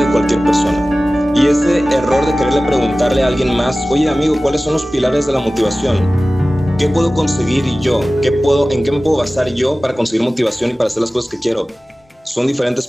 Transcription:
Already playing: B1 A3 C#5 D5 A5
0.01 D4 A4
0.23 C#5
0.45 D4 A5
0.68 D5
0.91 D4 C#5
1.13 D5
1.36 D4 A4
1.61 A3 C#5
1.86 D4 A5
2.11 B1 G5
2.37 A4
2.64 A3 F#5
2.92 G4
3.20 A4
3.48 G5
3.76 F#5
4.05 A4
4.36 F#5
4.68 G4
5.02 A3 A4
5.34 G5
5.65 B1
5.88 F#2
6.13 B2
6.39 D3
6.67 F#3
6.94 B3
7.24 D4
7.54 F#4
7.85 G#4
8.17 B4

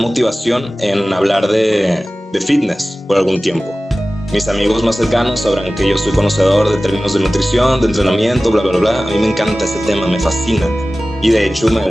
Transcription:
Already playing: D#3 G4
0.18 D#4
0.56 A#2
0.95 D#4 B4
1.31 G3 C#5
1.69 F#3 C#5
2.07 A#4
2.44 F#4
2.80 C#3
3.17 D#4
3.36 F#4
3.54 C#4
3.60 E5
3.91 G#1 G#2 B2 D#3 G#3 D#4 G#4 D#5, kick, closed hi-hat
3.97 D#5
4.28 D#4, closed hi-hat
4.32 D#5
4.60 B4
4.65 B4 C#5, closed hi-hat
5.03 G#1 D#4, cross-stick, closed hi-hat
5.08 D#5
5.36 G#3 C#5, closed hi-hat
5.45 D#5
5.77 G#1 B3, closed hi-hat
5.83 B4
6.14 G#1 G#2, kick, closed hi-hat
6.20 C#5
6.51 D#4, closed hi-hat
6.56 B4
6.88 D#4, closed hi-hat
6.95 A#4
7.25 G#1 D#4, cross-stick, closed hi-hat
7.33 B4
7.61 G#3, closed hi-hat
8.00 G#2 B3, closed hi-hat
8.06 D#5
8.36 C#2 C#3 E3 G#3 E4 G#4, kick, closed hi-hat
8.40 C#5
8.73 E4 C#5, closed hi-hat
9.09 G#4 B4, closed hi-hat
9.47 C#2 E4, cross-stick, closed hi-hat
9.51 C#5
9.83 G#3 C#5, closed hi-hat
10.21 C#2 A#4, closed hi-hat
10.57 C#2 C#3 F#4, kick, closed hi-hat
10.62 B4
10.94 E4, closed hi-hat
10.99 A#4
11.30 E4, closed hi-hat
11.37 G#4
11.67 C#2 E4, kick, cross-stick, closed hi-hat
11.74 A#4

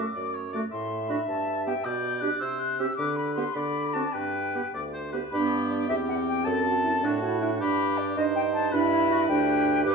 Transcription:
Already playing: D6
0.15 F#2 D5
0.34 C#5
0.53 A3 F#4 D5
0.72 A2 E5 C6
1.09 D4 F#4 B5
1.28 G2 A5
1.66 B3 G4 G5
1.85 B2 D5 G6
2.21 D4 G4 F#6
2.40 C3 C5 E6
2.59 F#6
2.79 C4 G4 E6
2.97 D3 B4 D6
3.16 B5
3.35 B3 G4 C6
3.54 D3 D5 B5
3.93 C4 F#4 A5
4.13 G2 B4 G5
4.54 B3 G4
4.73 D2 D5
4.93 C5
5.12 B3 G4 B4
5.32 G2 B3 D4 G4 B5
5.70 D5
5.89 E2 C4 G4 E5
6.09 F#5
6.28 G5
6.45 F#2 A4 A5
6.66 F#4
6.84 E4
7.02 A2 D4 F#4
7.22 E4 F#4
7.41 D4 E4
7.60 G2 D4 G4 B5
7.98 D5
8.17 G2 D#4 C5 D#5
8.36 G5
8.54 A5
8.72 G2 D4 E4 B4 B5
8.91 E4
9.11 F#4
9.28 D2 D4 G4 G5
9.85 G2 G4 B4 D6

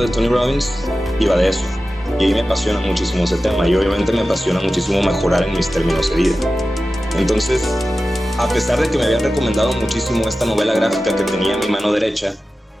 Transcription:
Already playing: E1 G3 D4 D#4 E4 G4 A#4 B4 E5, impact
0.00 closed hi-hat
0.09 closed hi-hat
0.18 closed hi-hat
0.35 closed hi-hat
0.44 closed hi-hat
0.52 closed hi-hat
0.70 open hi-hat
0.84 A1 G3 C4 E4 G4 A4, closed hi-hat
0.89 A4 E5
1.04 closed hi-hat
1.22 closed hi-hat
1.39 closed hi-hat
1.48 closed hi-hat
1.56 closed hi-hat
1.74 closed hi-hat
1.83 closed hi-hat
1.91 closed hi-hat
2.00 closed hi-hat
2.05 B1 F#3 B3 D4 F#4 A4, open hi-hat
2.10 A4 D5
2.26 closed hi-hat
2.43 closed hi-hat
2.60 closed hi-hat
2.78 closed hi-hat
2.87 closed hi-hat
2.95 closed hi-hat
3.12 closed hi-hat
3.21 closed hi-hat
3.30 closed hi-hat
3.44 C2 G3 C4 D#4 G4 A#4, open hi-hat
3.49 A#4 D#5
3.65 closed hi-hat
3.82 closed hi-hat
3.99 closed hi-hat
4.17 closed hi-hat
4.25 closed hi-hat
4.34 closed hi-hat
4.51 closed hi-hat
4.60 closed hi-hat
4.69 closed hi-hat
4.77 closed hi-hat
4.86 open hi-hat
5.00 E1 G3 D4 E4 G4 B4, closed hi-hat
5.05 B4 E5
5.21 closed hi-hat
5.38 closed hi-hat
5.55 E4, closed hi-hat
5.64 closed hi-hat
5.73 closed hi-hat
5.90 G4, closed hi-hat
5.99 closed hi-hat
6.07 closed hi-hat
6.25 open hi-hat
6.39 A1 C4 E4 G4 A4 C5, closed hi-hat
6.44 A4 E5
6.59 closed hi-hat
6.77 E4, closed hi-hat
6.94 closed hi-hat
7.03 closed hi-hat
7.11 E4, closed hi-hat
7.29 closed hi-hat
7.38 closed hi-hat
7.46 closed hi-hat
7.55 closed hi-hat
7.60 B1 F#3 B3 D4 F#4, open hi-hat
7.65 A4 D5
7.81 closed hi-hat
7.98 A4, closed hi-hat
8.15 closed hi-hat
8.33 closed hi-hat
8.42 closed hi-hat
8.50 B4, closed hi-hat
8.68 closed hi-hat
8.77 closed hi-hat
8.85 D4, closed hi-hat
8.99 C2 G3 C4 D#4 G4 A#4, open hi-hat
9.04 A#4 D#5
9.19 D#4, closed hi-hat
9.37 closed hi-hat
9.54 closed hi-hat
9.63 closed hi-hat
9.71 G4, closed hi-hat
9.81 closed hi-hat
9.89 closed hi-hat
10.06 C5, closed hi-hat
10.15 closed hi-hat
10.23 closed hi-hat
10.32 closed hi-hat
10.41 G4, open hi-hat
10.58 G3 D4 E4 B4, snare, closed hi-hat
10.74 G3 B3 D4 E4 B4, closed hi-hat
10.91 G3 B3 D4 E4 E5, snare, closed hi-hat
11.09 G3 B3 D4 E4 B4, closed hi-hat
11.19 closed hi-hat
11.28 snare, closed hi-hat
11.43 G3 B3 D4 E4 G4 B4, closed hi-hat
11.54 closed hi-hat
11.62 snare, closed hi-hat
11.80 closed hi-hat

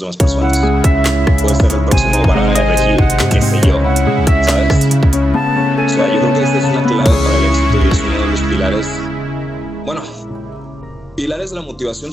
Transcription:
0.20 C#2 C#3 G#3 C#4 E4, kick, closed hi-hat
0.41 C#3 E4 F#5
0.53 closed hi-hat
0.63 G#3 G#4
0.84 C#2 C#4 E5, kick, closed hi-hat
1.05 C#3, snare, clap, closed hi-hat
1.27 C#2 C#3, kick, cross-stick
1.38 closed hi-hat
1.48 C#3, closed hi-hat
1.60 C#2, kick
1.70 C#4, closed hi-hat
1.91 G#1 C3 C4 D#4 C5 G#5, kick, closed hi-hat
2.13 C2 C3 D#4, closed hi-hat
2.24 G#1, kick
2.34 G#3 G#4 F#5
2.55 C4 D#5 G#5, closed hi-hat
2.77 C3, closed hi-hat
2.98 G#1 C3 F#5, kick
3.10 closed hi-hat
3.20 G#2 C3, snare, clap
3.31 G#2, kick, closed hi-hat
3.41 C4, open hi-hat
3.63 C#2 C#3 C#4 E4, kick, closed hi-hat
3.84 C#3 E4 F#5
3.96 closed hi-hat
4.06 C#3 G#3 G#4
4.17 C#2
4.27 C#2 C#4 E5, kick, closed hi-hat
4.48 C#3, snare, clap, closed hi-hat
4.69 C#3, kick, cross-stick
4.81 closed hi-hat
4.91 C#3, closed hi-hat
5.03 C#2, kick
5.13 C#4, closed hi-hat
5.34 C#3 A3 B3 A5
5.56 C#3 C#4
5.77 A3 A4 G#5
5.98 B3 C#5 A5
6.20 C#3
6.41 C#3 G#5
6.63 C#3 A5
6.84 B3 B5
7.00 C#3 C#4
7.04 C#2 C#3 E3 G#3 E4 C#6, kick, crash
7.08 G#3 C#4 G#4
7.70 mid tom
7.81 floor tom
7.91 kick

